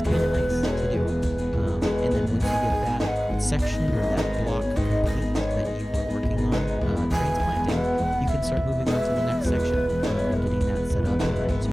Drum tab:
SH |xxxxxx-xxx-xxxxx|xx-xxx-xxx-xxxxx|xxxxxxxxxx-xxx-x|xx-xxxxxxx-xxxxx|
SD |----o-------o-o-|----o-------o-o-|----o-------o---|----o-------o-o-|
BD |o-o-----o-o---o-|o-o-----o-o-----|o-o-----o-o---o-|o-o-----o-o-----|

SH |xx-xxxxxxx-xxxxx|
SD |----o-------o-o-|
BD |o-o-----o-o---o-|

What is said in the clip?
kind of nice to do. Um, and then once you get that section or that block complete that you were working on uh, transplanting, you can start moving on to the next section um, and getting that set up and ready to